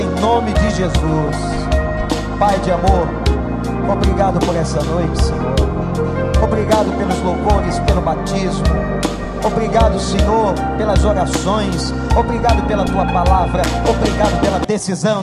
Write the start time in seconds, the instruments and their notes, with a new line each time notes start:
Already playing: slap bass D#2, tonewheel organ B2 A#3 C#4 F#4, grand piano A#3 C#4 D#4 A#4 C#5
0.16 grand piano F5, snare, closed hi-hat
0.36 grand piano F#5
0.55 slap bass G1, grand piano D#5, kick, closed hi-hat
0.93 slap bass G#1, tonewheel organ D#3 G#3 C4 F4, grand piano A#3 C4 F4, kick, closed hi-hat
1.33 grand piano F5, closed hi-hat
1.51 grand piano F5
1.71 grand piano D#5, kick, closed hi-hat
2.10 snare, closed hi-hat
2.49 grand piano D5, snare, closed hi-hat
2.69 grand piano C5
2.87 slap bass A1, grand piano A#4, kick, closed hi-hat
3.25 slap bass A#1, tonewheel organ D#3, grand piano G#3 C4 D#4 G#4, kick, closed hi-hat
3.64 grand piano G4, closed hi-hat
3.83 grand piano F4
4.04 grand piano G4, kick, closed hi-hat
4.40 slap bass C2, tonewheel organ E3 C4 G4, grand piano G#3 A#3 E4, snare, closed hi-hat
4.80 snare, closed hi-hat
5.18 slap bass E1, grand piano A#4, kick, closed hi-hat
5.41 grand piano G#4
5.56 slap bass F1, tonewheel organ D#3 F3 F4, grand piano G#3 D#4 G4, kick, closed hi-hat
5.95 grand piano A#4, closed hi-hat
6.15 grand piano C5
6.34 grand piano D5, kick, closed hi-hat
6.71 slap bass D2, tonewheel organ D3 F#3 A#3 F4, grand piano F#3 A#3 C4, snare, clap, closed hi-hat
6.91 grand piano F5
7.10 grand piano F#5, snare, closed hi-hat
7.30 grand piano F5
7.49 slap bass F#1, grand piano D#5, kick, closed hi-hat
7.69 grand piano F5
7.87 slap bass G1, grand piano D3 F3 A#3 D5, tonewheel organ D3 F3 G3 G4, kick, closed hi-hat
8.27 closed hi-hat
8.64 grand piano D#5, kick, closed hi-hat
9.03 snare, clap, closed hi-hat
9.41 grand piano F5, snare, closed hi-hat
9.73 grand piano C#5
9.79 slap bass B1, grand piano D5, kick, closed hi-hat
10.17 slap bass C2, tonewheel organ C3 C4 A#4, grand piano D3 D#3 A#3 D#5, kick, closed hi-hat
10.57 grand piano G5, closed hi-hat
10.96 kick, closed hi-hat
11.34 snare, clap, closed hi-hat
11.72 closed hi-hat
12.10 slap bass A1, grand piano A#5, kick, closed hi-hat
12.47 slap bass A#1, tonewheel organ D3 F3, grand piano G3 G#3 C4 D4 G#5, kick, closed hi-hat
12.87 grand piano G5, closed hi-hat
13.08 grand piano G#5
13.26 grand piano G5, kick, closed hi-hat
13.64 grand piano F5, snare, clap
13.85 grand piano D5, snare
14.03 grand piano D#5, snare
14.23 grand piano F5, snare
14.42 slap bass D2, snare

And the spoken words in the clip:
em nome de Jesus. Pai de amor, obrigado por essa noite, Senhor. Obrigado pelos louvores, pelo batismo. Obrigado, Senhor, pelas orações. Obrigado pela tua palavra. Obrigado pela decisão